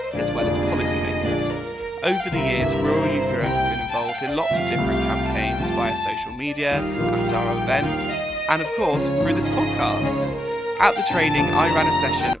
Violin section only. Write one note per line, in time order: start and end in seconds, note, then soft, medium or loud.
0.00 0.14 C5 medium
0.14 0.65 D5 medium
0.69 1.24 D#5 medium
1.24 1.51 D5 medium
1.51 2.05 A#4 medium
2.06 2.19 G5 medium
2.20 2.33 F5 medium
2.32 2.87 E5 medium
2.87 3.38 C5 medium
3.42 3.85 G5 medium
3.88 3.97 A5 medium
3.96 4.06 G5 medium
4.06 4.15 F5 medium
4.14 4.24 G5 medium
4.24 4.37 D5 medium
4.37 4.50 E5 medium
4.51 4.91 F5 medium
4.92 5.24 F5 medium
5.26 5.33 A5 medium
5.34 5.61 G5 medium
5.61 6.16 A5 medium
6.46 6.58 D5 medium
6.60 6.73 D#5 medium
6.74 7.28 F5 medium
7.29 7.83 G5 medium
7.84 8.11 F5 medium
8.11 8.66 D#5 medium
8.66 8.80 A#4 medium
8.80 8.93 C5 medium
8.94 9.44 C#5 medium
9.49 10.02 D#5 medium
10.04 10.23 C#5 medium
10.23 10.29 C5 medium
10.29 10.83 A#4 medium
10.84 10.97 F5 medium
10.96 11.10 G5 medium
11.10 11.64 A5 loud
11.64 12.19 A#5 loud
12.19 12.33 G5 loud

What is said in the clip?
as well as policymakers. Over the years, Rural Youth Europe have been involved in lots of different campaigns via social media, at our events, and of course through this podcast. At the training, I ran a session